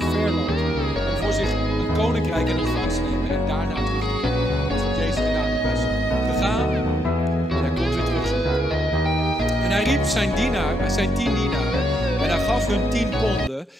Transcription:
Already playing: grand piano D#3, tonewheel organ G#3 B3 D#4, string section B4 D#5 G#5 B5
0.02 fm bass E2, grand piano B3 D#4 G#4 D#5, electric slide guitar F#4
0.28 electric slide guitar G#4
0.48 fm bass D#2, tonewheel organ D#3 G3 A#3 C#4 G4, grand piano D#3 A#3 D#4 G4 C#5, electric slide guitar A#4, string section C#5 G5 A#5
0.75 fm bass C#2
0.96 fm bass F#1, grand piano A#3 D#4 G4 A#4, electric slide guitar C#5
1.22 fm bass G1, electric slide guitar D#5
1.42 fm bass G#1, grand piano G#2 B3 D#4 G#4 D#5, tonewheel organ G#3 B3 D#4, electric slide guitar G#4, string section B4 G#5 B5
1.89 fm bass D#2, grand piano B3 D#4 G#4 D#5
2.36 fm bass B1, grand piano B3 D#4 G#4 B4
2.49 electric slide guitar A#4
2.59 fm bass A#1, electric slide guitar G#4
2.67 electric slide guitar F#4
2.75 electric slide guitar G#4
2.83 fm bass E1, grand piano B3 D#4 G#4 C#5
3.09 fm bass F1
3.30 fm bass F#1, tonewheel organ F#3 C#4, grand piano G#3 C#4 F#4 C#5, string section C#5 F#5 A#5 C#6
3.35 grand piano A#3
3.76 fm bass G#1, grand piano A#3 C#4 F#4 G#4, electric slide guitar F#4
4.03 electric slide guitar G#4
4.23 fm bass A#1, grand piano A#2 C#4 F#4 C#5, electric slide guitar B4
4.49 fm bass C#2
4.70 fm bass F#1, grand piano A#3 C#4 F#4 G#4, electric slide guitar C#5
4.96 fm bass G1
5.17 fm bass G#1, grand piano G#2 B3 D#4 G#4 D#5, tonewheel organ G#3 B3 D#4, string section D#5 G#5 D#6, electric slide guitar D#5
5.43 electric slide guitar D#5
5.64 fm bass A#1, grand piano B3 D#4 G#4 A#4
5.90 fm bass G#1
6.11 fm bass B1, grand piano B2 B3 F#4 A4 D#5, tonewheel organ F#3 A3 A4, string section F#5 A5
6.37 fm bass A1
6.58 fm bass D2, grand piano B3 F#4 A4 D5
6.64 grand piano D#5
6.84 fm bass D#2
7.04 fm bass E2, grand piano E3 B3 E4 G4 E5, string section E4 G#5, tonewheel organ E4 G#4
7.10 grand piano G#4
7.51 fm bass D#2, grand piano B3 E4 G#4 C#5, electric slide guitar F#4
7.77 fm bass B1, electric slide guitar G#4
7.98 fm bass A#1, grand piano B3 E4 G#4 D#5
8.24 fm bass G#1, electric slide guitar B4
8.45 fm bass C#2, grand piano B3 E4 F#4 A#4
8.51 grand piano G#4
8.60 electric slide guitar A#4
8.71 fm bass D2, electric slide guitar D#5
8.92 fm bass D#2, grand piano D#3 A#3 D#4 G4 D#5, tonewheel organ A#3 D#4 G4, string section D#5 G5 A#5 D#6
9.05 electric slide guitar G5
9.39 fm bass A#1, grand piano A#3 D#4 G4 G#4, electric slide guitar D#5
9.45 grand piano A#4
9.85 fm bass C#2, grand piano C#3 B3 F4 G#4 C#5, tonewheel organ F3 G#3 B3 C#4 G#4, string section F5 G#5 B5 C#6
10.12 fm bass B1
10.32 fm bass E1, grand piano B3 E4 G#4 C#5
10.39 grand piano F4
10.58 fm bass F1
10.78 fm bass F#1, tonewheel organ F#3 A#3, grand piano A#3 C#4 F#4 C#5, string section C#5 F#5 A#5 C#6
11.26 fm bass B1, grand piano A#3 C#4 F#4 C#5, electric slide guitar G#4
11.52 fm bass A#1, electric slide guitar A#4
11.73 fm bass C#2, grand piano A#3 C#4 F#4 C#5, electric slide guitar C#5
11.99 fm bass A#1
12.19 fm bass F#1, grand piano A3 C#4 F#4 C#5, electric slide guitar D#5
12.26 grand piano A#3
12.47 fm bass G1
12.66 fm bass G#1, grand piano G#2 B3 D#4 G#4 D5, tonewheel organ G#3 B3 D#4, string section D#5 G#5 B5 D#6
12.73 grand piano D#5
13.13 fm bass A#1, grand piano B3 D#4 G#4 F#5, electric slide guitar C#5
13.39 fm bass B1, electric slide guitar D#5

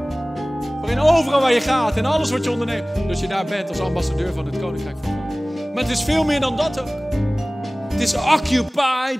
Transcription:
Already playing: nylon-string guitar D3 B3 F4 G#4, harmonium F3 B3 G#4, vibraphone D5
0.09 upright bass D2, vibraphone F5, snare, shaker
0.35 nylon-string guitar B3 F4 G#4, vibraphone G#5, snare
0.61 vibraphone G5, kick, snare, shaker
0.87 upright bass G1, nylon-string guitar G2 D#3 A#3 D4, harmonium D#3 D4 A#4, vibraphone F5, kick, cross-stick, snare, shaker
1.07 vibraphone G5
1.14 snare, shaker
1.23 vibraphone F5
1.39 vibraphone D#5, snare, shaker
1.65 upright bass G2, nylon-string guitar D#3 A#3 D4, vibraphone D5, kick, cross-stick, snare, shaker
1.91 upright bass G2, nylon-string guitar G2, vibraphone D#5, kick, snare, shaker
2.17 upright bass G2, vibraphone G4, snare, shaker
2.44 nylon-string guitar D#3 A#3 D4, vibraphone A#4, cross-stick, snare
2.69 vibraphone D5, kick, snare, shaker
2.94 upright bass F1, nylon-string guitar F3 G#3 D#4 G4, harmonium G#3 G4, vibraphone D#5, kick, snare, shaker
3.13 vibraphone F5
3.21 snare, shaker
3.31 vibraphone D#5
3.47 vibraphone D5, cross-stick, snare, shaker
3.73 upright bass C2, nylon-string guitar G#3 D#4 G4, vibraphone A#4, kick, snare, shaker
3.99 upright bass C2, nylon-string guitar C3, kick, cross-stick, snare, shaker
4.25 upright bass C2, snare, shaker
4.52 nylon-string guitar G#3 D#4 G4, snare
4.77 kick, snare, shaker
5.03 upright bass G1, nylon-string guitar G2 F3 A#3 D4, harmonium F3 D4, vibraphone G5, kick, cross-stick, snare, shaker
5.29 vibraphone A#4, snare, shaker
5.56 vibraphone D5, snare
5.81 upright bass A#1, nylon-string guitar F3 A#3 D4, vibraphone F5, kick, cross-stick, snare, shaker
6.07 upright bass A#1, nylon-string guitar G2, vibraphone G5, kick, snare, shaker
6.27 vibraphone G#5
6.34 upright bass A#1, snare, shaker
6.44 vibraphone G5
6.59 nylon-string guitar F3 A#3 D4, vibraphone F5, cross-stick, snare
6.86 vibraphone D5, kick, snare, shaker
7.11 upright bass G#1, nylon-string guitar G#2 G3 C4 D4, harmonium C3 A#3 G4, vibraphone C5, kick, snare, shaker
7.37 vibraphone F5, snare, shaker
7.64 vibraphone E5, cross-stick, snare
7.90 upright bass D#2, nylon-string guitar G3 C4 D4, vibraphone D5, kick, snare, shaker
8.16 upright bass D#2, nylon-string guitar D#3, vibraphone D#5, kick, cross-stick, snare, shaker
8.42 upright bass D#2, vibraphone D5, snare, shaker

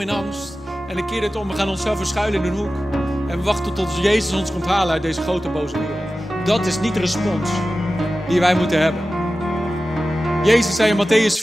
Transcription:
Already playing: cello D#3
0.10 double bass C#2, woodwind section C#3 B3 F4, felt piano C#4, frame drum
0.67 felt piano F4
0.95 felt piano F4, frame drum
1.52 felt piano D#4, frame drum
1.79 felt piano F4, frame drum
2.36 felt piano D#4
2.65 felt piano C#4
2.92 felt piano C#4, frame drum
3.49 felt piano F4
3.77 felt piano F4, frame drum
4.33 felt piano D#4, frame drum
4.62 felt piano F4, frame drum
5.18 felt piano D#4
5.46 felt piano C#4
5.74 double bass G#1, woodwind section B2 F#3 G#3, cello D#3, felt piano D#4, frame drum
6.30 cello F3, felt piano F#4
6.58 cello F#3, felt piano F#4, frame drum
6.87 cello F#3
7.14 cello G#3, felt piano D#4, frame drum
7.42 cello F#3, felt piano F4, frame drum
7.72 cello F3
7.99 cello D#3, felt piano D#4
8.27 cello F#3, felt piano C#4
8.55 double bass D#2, woodwind section D#3 G3 F4, cello G3, felt piano D#4, frame drum
8.85 frame drum
9.12 cello F3, felt piano F4
9.40 cello G3, felt piano F4
9.68 cello D#3
9.96 felt piano D#4, frame drum
10.25 felt piano F4
10.81 cello F3, felt piano D#4
11.09 felt piano C#4

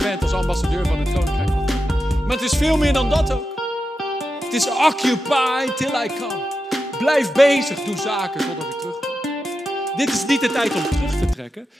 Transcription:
Already playing: clean electric guitar G4
0.01 snare, clap, closed hi-hat
0.22 808-style bass F1, clean electric guitar A#4, kick, closed hi-hat
0.43 closed hi-hat
0.53 808-style bass A#1, closed hi-hat
0.64 808-style bass G1, clean electric guitar G4, kick, closed hi-hat
0.85 808-style bass G1, clean electric guitar D4, kick, closed hi-hat
1.06 clean electric guitar F4, closed hi-hat, open hi-hat
1.11 closed hi-hat
1.16 808-style bass G1, kick, closed hi-hat
1.22 closed hi-hat
1.27 clean electric guitar G4, closed hi-hat
1.37 808-style bass G2
1.48 808-style bass G1, kick, closed hi-hat
1.69 snare, clap, closed hi-hat
1.89 808-style bass G1, clean electric guitar A#4, kick, closed hi-hat
2.00 closed hi-hat
2.11 808-style bass G1, kick, closed hi-hat
2.32 clean electric guitar C5, closed hi-hat
2.53 808-style bass G1, clean electric guitar D4, kick, closed hi-hat
2.73 clean electric guitar F4, closed hi-hat, open hi-hat
2.81 808-style bass G1, kick, closed hi-hat
2.88 closed hi-hat
2.94 clean electric guitar G4, closed hi-hat
3.16 808-style bass G1, kick, closed hi-hat
3.58 clean electric guitar A#4
4.00 clean electric guitar G4
4.21 clean electric guitar D4, closed hi-hat
4.42 clean electric guitar F4, closed hi-hat, open hi-hat
4.47 closed hi-hat
4.52 closed hi-hat
4.57 closed hi-hat
4.62 clean electric guitar G4, closed hi-hat
4.83 closed hi-hat
5.04 snare, clap, closed hi-hat
5.25 clean electric guitar A#4, closed hi-hat
5.36 closed hi-hat
5.46 closed hi-hat
5.67 clean electric guitar C5, closed hi-hat
5.88 clean electric guitar D4, closed hi-hat
6.09 clean electric guitar F4, closed hi-hat, open hi-hat
6.20 closed hi-hat
6.30 clean electric guitar G4, closed hi-hat
6.51 closed hi-hat
6.72 snare, clap, closed hi-hat
6.93 clean electric guitar A#4, closed hi-hat
7.14 closed hi-hat
7.25 closed hi-hat
7.35 clean electric guitar G4, closed hi-hat
7.56 clean electric guitar D4, closed hi-hat
7.77 clean electric guitar F4, closed hi-hat, open hi-hat
7.82 closed hi-hat
7.88 closed hi-hat
7.93 closed hi-hat
7.98 clean electric guitar G4, closed hi-hat
8.19 closed hi-hat
8.40 snare, clap, closed hi-hat
8.61 clean electric guitar A#4, closed hi-hat
8.72 closed hi-hat
8.82 closed hi-hat
9.03 clean electric guitar C5, closed hi-hat
9.24 clean electric guitar D4, closed hi-hat
9.45 clean electric guitar F4, closed hi-hat, open hi-hat
9.52 closed hi-hat
9.59 closed hi-hat
9.66 clean electric guitar G4, closed hi-hat
9.87 closed hi-hat
10.08 snare, clap, closed hi-hat
10.15 closed hi-hat
10.22 closed hi-hat
10.29 clean electric guitar A#4, closed hi-hat
10.36 closed hi-hat
10.43 closed hi-hat
10.50 snare, closed hi-hat
10.55 snare, closed hi-hat
10.60 snare, closed hi-hat
10.66 closed hi-hat
10.71 clean electric guitar G4, snare, closed hi-hat
10.76 snare, closed hi-hat
10.81 snare, closed hi-hat
10.87 closed hi-hat
10.92 808-style bass G1, clean electric guitar D4, kick, closed hi-hat
11.13 clean electric guitar F4, closed hi-hat, open hi-hat
11.18 closed hi-hat
11.23 808-style bass G1, kick, closed hi-hat
11.29 closed hi-hat

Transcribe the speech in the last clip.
bent als ambassadeur van het Koninkrijk van God. Maar het is veel meer dan dat ook. Het is occupy till I come. Blijf bezig, doe zaken totdat ik terugkom. Dit is niet de tijd om terug te trekken.